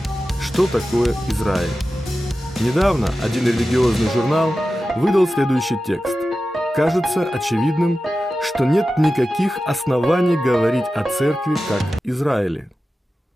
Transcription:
<<
  \new Staff \with { instrumentName = "Upright piano" } { \time 4/4 \key des \major \tempo 4 = 120 r1 | r1 | des''4 \tuplet 3/2 { ees''4 f''8 } aes''4. r8 | des''4 \tuplet 3/2 { ees''4 f''8 } aes''4. r8 |
ees''4 \tuplet 3/2 { f''4 ges''8 } aes''4. r8 | des''4 ees''4 des''4. r8 | }
  \new Staff \with { instrumentName = "Clean electric guitar" } { \time 4/4 \key des \major g'8 bes'8 bes'8 aes'8 g'8 bes'8 c''4 | ges'8 bes'8 bes'8 aes'8 ges'8 f'8 ges'4 | aes'8 bes'8 bes'8 aes'8 f'8 aes'8 bes'4 | f'8 bes'8 bes'8 aes'8 ges'8 aes'8 bes'4 |
aes'8 bes'8 bes'8 aes'8 ges'8 aes'8 bes'4 | ges'8 bes'8 bes'8 aes'8 ges'8 aes'8 bes'4 | }
  \new Staff \with { instrumentName = "Fingered electric bass" } { \clef bass \time 4/4 \key des \major des,8 des,4. c,8 des,8 c,8 des,8 | des,4~ des,16 r16 des,8 des8 c8 f,8 c,8 | r1 | r1 |
r1 | r1 | }
  \new DrumStaff \with { instrumentName = "Drums" } \drummode { \time 4/4 <hh bd>8 <hh bd>8 <hh sn>8 hh8 <hh bd>8 <hh bd>8 <hh sn>8 <hh bd>8 | hh8 <hh bd>8 <hh sn>8 <hh bd>8 <bd sn>16 sn16 sn16 sn16 sn16 sn16 sn16 sn16 | r4 r4 r4 r4 | r4 r4 r4 r4 |
r4 r4 r4 r4 | r4 r4 r4 sn8 toml16 tomfh16 | }
>>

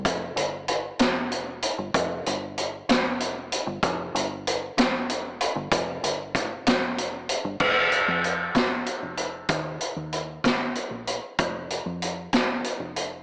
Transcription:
<<
  \new Staff \with { instrumentName = "Fingered electric bass" } { \clef bass \time 6/8 \key f \minor \tempo 4. = 64 f,,8 g,,4 f,,4~ f,,16 g,,16 | f,,8 g,,4 f,,4~ f,,16 g,,16 | f,,8 g,,4 f,,4~ f,,16 g,,16 | f,,8 g,,4 f,,4~ f,,16 g,,16 |
f,,8. f,8. f,,8 r16 f,,8. | ees,8 r16 ees,8. aes,,8 r16 bes,,8 r16 | f,,8. f,8. f,,8 r16 f,,8. | }
  \new DrumStaff \with { instrumentName = "Drums" } \drummode { \time 6/8 <hh bd>8 hh8 hh8 <hh sn>8 hh8 hh8 | <hh bd>8 hh8 hh8 <hh sn>8 hh8 hh8 | <hh bd>8 hh8 hh8 <hh sn>8 hh8 hh8 | <hh bd>8 hh8 <hh bd>8 <hh sn>8 hh8 hh8 |
<cymc bd>8 hh8 hh8 <hh bd sn>8 hh8 hh8 | <hh bd>8 hh8 hh8 <hh bd sn>8 hh8 hh8 | <hh bd>8 hh8 hh8 <hh bd sn>8 hh8 hh8 | }
>>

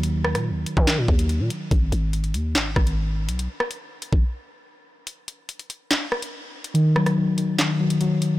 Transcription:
<<
  \new Staff \with { instrumentName = "Synth keys" } { \clef bass \time 4/4 \key ees \minor \tempo 4 = 143 r1 | r1 | r1 | r1 |
ees8 ges8 ees8 ees8 ees8 ges8 ges4 | }
  \new Staff \with { instrumentName = "808-style bass" } { \clef bass \time 4/4 \key ees \minor ees,8. bes,16. ees,16. r16 ees8 bes,16 ees,8. bes,16 r8 | aes,,8 aes,,4 ees,8 aes,,8 aes,,4~ aes,,16 ces,16~ | ces,16 r4. aes,,16 r2 | r1 |
r1 | }
  \new DrumStaff \with { instrumentName = "Drums" } \drummode { \time 4/4 hh8 ss16 <hh ss>16 r8 hh16 bd16 <hc hh sn>8 bd16 hh16 hh8 hh8 | <hh bd>8 hh8 hh16 hh16 hh8 <hc hh sn>8 <bd ss>16 hh16 r8. hh16 | hh8 ss16 hh16 r8 hh16 bd16 r4 r4 | hh8 hh8 hh16 hh16 hh8 <hc hh sn>8 ss16 hh16 r8. hh16 |
hh8 ss16 <hh ss>16 r8 hh8 <hc hh sn>8. hh16 hh8 hh8 | }
>>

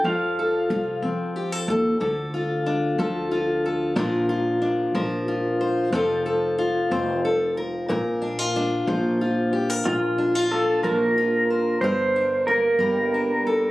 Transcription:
<<
  \new Staff \with { instrumentName = "Pedal steel guitar" } { \time 6/8 \key bes \major \tempo 4. = 61 f''4. r4. | r2. | r2. | r2. |
r2. | f'4 a'8 bes'4. | c''4 bes'2 | }
  \new Staff \with { instrumentName = "Steel-string acoustic guitar" } { \time 6/8 \key bes \major << { r8 a'8 f'4 g'16 a'16 a'8 | a'8 f'8 d'8 a'8 f'8 a'8 | <f d' f' bes'>8 f'8 d'8 bes'8 f'8 c''8 | <c' f' a'>8 a'8 f'8 c''8 a'8 bes'8 |
bes'8 d'16 f'16 d'8 c''8 f'8 g'16 bes'16 | r8 d'16 f'16 d'8 bes'8 f'8 c''8 | bes'8 d'8 bes8 bes'8 d'8 a'8 | } \\ { f4. c'4. | d4. f4. | bes,4. f4. | f4. c'4. |
bes,4. f4. | bes,4. f4. | g,4. g4. | } >> }
  \new Staff \with { instrumentName = "Upright bass" } { \clef bass \time 6/8 \key bes \major f,4 c,8 f4 ees,8 | d,4. d,4. | bes,,4. bes,,4. | f,,4. f,,4. |
bes,,4. bes,,4. | bes,,4. bes,,4. | g,,4. g,,4. | }
>>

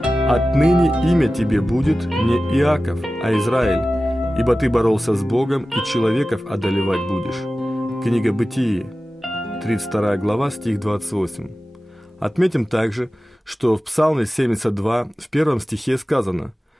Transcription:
<<
  \new Staff \with { instrumentName = "Clean electric guitar" } { \time 3/4 \key f \minor \tempo 4 = 98 e''2~ e''8 r8 | r8 c''4 r8 bes'8 c''8 | e''2~ e''8 r8 | r8 c''4 r8 bes'8 c''8~ |
c''2~ c''8 r8 | f''2.~ | f''2. | }
  \new Staff \with { instrumentName = "Mandolin" } { \time 3/4 \key f \minor e'4 g'8 c''4 r8 | r2. | r2. | r2. |
r2. | r2. | r2. | }
  \new Staff \with { instrumentName = "Resonator guitar played with a steel bar" } { \time 3/4 \key f \minor g'2~ g'8 r8 | r2. | r2. | r2. |
r2. | r2. | r2. | }
  \new Staff \with { instrumentName = "Tonewheel organ" } { \time 3/4 \key f \minor <e g g' c''>2. | r2. | r2. | r2. |
r2. | r2. | r2. | }
  \new Staff \with { instrumentName = "Steel-string acoustic guitar" } { \clef bass \time 3/4 \key f \minor << { r8 c'4 c'4. | <f aes c' aes'>8 aes2 aes'8 | r8 c'2~ c'8 | r8 bes2~ bes8 |
r8 c'8 r8 c'4. | <f aes c' aes'>2.~ | <f aes c' aes'>2. | } \\ { c4 e4 des8 e8 | f,4 f4 f4 | c4 e4 bes,8 c8 | des4 f4 f4 |
c4 c4 e4 | f,2.~ | f,2. | } >> }
  \new Staff \with { instrumentName = "Upright bass" } { \clef bass \time 3/4 \key f \minor c,2 r16 c16 bes,16 g,16 | f,2 r4 | c,2 r4 | r2. |
r2. | r2. | r2. | }
>>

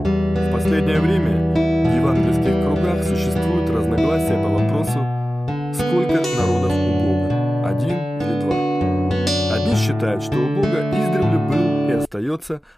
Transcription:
\new Staff \with { instrumentName = "Steel-string acoustic guitar" } { \clef bass \time 4/4 \key b \minor \tempo 4 = 99 << { g8 b8 g8 b4 e'8 b8 g8 | g8 b8 g8 b4 e'4. | r4. b8 e'16 fis'8. d'4 | r4. b8 fis'4 b16 d'8. |
r4. a8 fis'4 d'4 | } \\ { e,4. e4. b,4 | e,4. e4. g,8 a,8 | b,4 d4. fis,4. | b,4 d4. fis,4. |
a,4 d4. a,4. | } >> }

